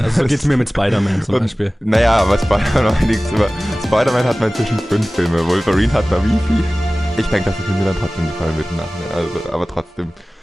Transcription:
1.94 steel-string acoustic guitar D3 A3 D4 F4 D5, string section D3 F3 A3 F4, supersaw synth F4 A4 D5, grand piano D5, digital synth lead F5, kick, snare, closed hi-hat, riser
2.07 closed hi-hat
2.19 sub bass D2, cross-stick, open hi-hat
2.30 steel-string acoustic guitar D3 A3 D4 F4 D5, supersaw synth F4 A4 D5, grand piano D5, closed hi-hat
2.42 kick, snare, closed hi-hat
2.54 closed hi-hat
2.65 sub bass D2, steel-string acoustic guitar D3 A3 D4 F4 D5, supersaw synth F4 A4 D5, grand piano D5, open hi-hat
2.78 closed hi-hat
2.90 digital synth lead A5, kick, snare, closed hi-hat
3.01 steel-string acoustic guitar D3 A3 D4 F4 D5, closed hi-hat
3.13 sub bass D2, open hi-hat
3.25 supersaw synth F4 A4 D5, grand piano D5, closed hi-hat
3.37 digital synth lead A5, kick, snare, closed hi-hat
3.48 steel-string acoustic guitar D3 A3 D4 F4 D5, closed hi-hat
3.60 sub bass D2, open hi-hat
3.72 supersaw synth F4 A4 D5, grand piano D5, closed hi-hat
3.83 steel-string acoustic guitar A#2 A#3 D4 F4 D5, string section A#3 F4, supersaw synth F4 A#4 G5, grand piano G5, digital synth lead G5, kick, snare, closed hi-hat
3.96 closed hi-hat
4.08 sub bass A#1, snare, open hi-hat
4.19 steel-string acoustic guitar A#2 A#3 D4 F4 D5, supersaw synth F4 A#4 G5, grand piano G5, closed hi-hat
4.31 digital synth lead F5, kick, snare, closed hi-hat
4.43 closed hi-hat
4.54 sub bass A#1, steel-string acoustic guitar C3 G3 C4 E4 C5, supersaw synth F4 A#4 F5, digital synth lead E5, grand piano F5, snare, open hi-hat
4.67 closed hi-hat
4.78 string section C3 E3 G3 E4, supersaw synth G4, grand piano C5, kick, snare, closed hi-hat
4.90 steel-string acoustic guitar C3 G3 C4 E4 C5, snare, closed hi-hat
5.02 sub bass C2, snare, open hi-hat
5.14 supersaw synth E4 G4 C5, grand piano C5, snare, closed hi-hat
5.26 kick, snare, closed hi-hat
5.37 steel-string acoustic guitar C3 G3 C4 E4 C5, snare, closed hi-hat
5.49 sub bass C2, supersaw synth E4 G4 C5, grand piano C5, snare, open hi-hat
5.61 snare, closed hi-hat
5.71 sub bass D2, string section D3 F3 A3 F4, steel-string acoustic guitar A3 D4 F4 D5, supersaw synth F4 A4 D5, grand piano D5, digital synth lead F5, kick, crash, impact

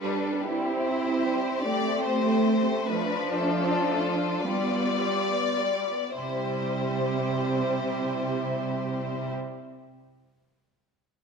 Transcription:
Already playing: viola section G3, cello section D4, violin section F4 A4 B4
0.13 violin section D4
0.32 violin section B3
0.49 violin section G3 G4, viola section C4, cello section E4
0.68 violin section C4
0.86 violin section E4 C5
1.06 violin section C4
1.26 violin section G3
1.47 violin section C4
1.63 violin section G3 D5, viola section A3, cello section C4
1.85 violin section A3
2.04 violin section C4 C5
2.26 violin section E4
2.48 violin section C4
2.68 violin section A3
2.88 viola section F3, violin section A3 F4 B4, cello section D4
3.14 violin section D4
3.35 violin section A3 A4
3.64 violin section D4
3.91 violin section A3
4.19 violin section D4
4.43 viola section G3, violin section G3 D5, cello section B3
4.74 violin section B3
5.03 violin section G3
5.33 violin section B3
5.61 violin section G3
5.91 violin section B3
6.17 cello section C3, viola section G3 C4, violin section E4 G4 C5

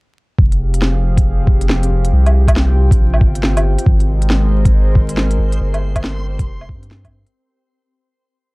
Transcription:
0.38 sub bass F1, ambient pad F3 C4 G4 G#4 F5, kick
0.52 closed hi-hat
0.74 closed hi-hat
0.82 snare
1.17 kick, closed hi-hat
1.47 kick
1.61 closed hi-hat
1.69 snare
1.83 closed hi-hat
1.90 sub bass F1
2.05 closed hi-hat
2.12 sub bass C2, ambient pad C3 F4 G5
2.26 closed hi-hat, low woodblock
2.48 kick, closed hi-hat, low woodblock
2.56 snare
2.91 sub bass A#1, kick, closed hi-hat
3.14 low woodblock
3.21 sub bass G1, kick
3.35 closed hi-hat
3.43 snare
3.57 closed hi-hat, low woodblock
3.79 closed hi-hat
3.86 sub bass G#1, ambient pad G#3 G#4 A#4 C5 D#5, synth texture C4 C6, kick
4.00 closed hi-hat
4.22 closed hi-hat
4.30 snare
4.65 kick, closed hi-hat
4.95 kick
5.09 closed hi-hat
5.17 snare
5.31 closed hi-hat
5.39 sub bass G#1
5.52 closed hi-hat
5.60 sub bass G1, ambient pad G4
5.74 closed hi-hat, low woodblock
5.96 kick, closed hi-hat, low woodblock
6.04 snare
6.39 sub bass F1, kick, closed hi-hat
6.61 low woodblock
6.69 sub bass G2, kick
6.83 closed hi-hat
6.91 snare
7.04 kick, closed hi-hat, low woodblock
7.27 closed hi-hat

